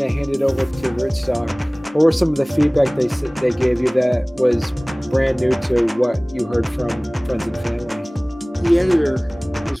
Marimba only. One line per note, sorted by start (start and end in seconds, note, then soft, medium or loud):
0.09 0.16 D4 loud
0.23 0.33 D4 medium
0.48 0.59 F4 medium
0.59 0.67 C4 loud
0.73 0.84 C5 medium
0.98 1.09 D5 loud
1.35 1.47 D4 medium
1.49 1.59 D4 medium
1.60 1.68 D4 loud
1.74 1.84 D4 medium
1.99 2.10 F4 medium
2.11 2.18 C4 loud
2.25 2.35 C5 medium
2.50 2.60 D5 loud
2.86 2.99 D4 medium
3.00 3.10 D4 medium
3.11 3.19 D4 loud
3.25 3.36 D4 medium
3.51 3.61 F4 medium
3.62 3.69 C4 loud
3.76 3.87 C5 medium
4.01 4.11 D5 loud
4.38 4.50 D4 medium
4.51 4.62 D4 medium
4.63 4.70 D4 loud
4.77 4.87 D4 medium
5.02 5.13 F4 medium
5.13 5.21 C4 loud
5.27 5.38 C5 medium
5.38 5.51 D5 medium
5.52 5.63 D5 medium
5.89 6.01 C4 medium
6.02 6.13 G4 medium
6.39 6.52 D4 medium
6.53 6.63 D4 medium
6.64 6.72 D4 loud
6.78 6.89 D4 medium
7.04 7.14 F4 medium
7.15 7.22 C4 loud
7.29 7.39 C5 medium
7.54 7.64 D5 loud
7.90 8.03 D4 medium
8.04 8.15 D4 medium
8.16 8.23 D4 loud
8.29 8.40 D4 medium
8.55 8.65 F4 medium
8.66 8.74 C4 loud
8.80 8.91 C5 medium
9.05 9.15 D5 loud
9.42 9.54 D4 medium
9.56 9.66 D4 medium
9.67 9.74 D4 loud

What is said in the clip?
of handed over to Rootstock? What were some of the feedback they they gave you that was brand new to what you heard from friends and family? The editor was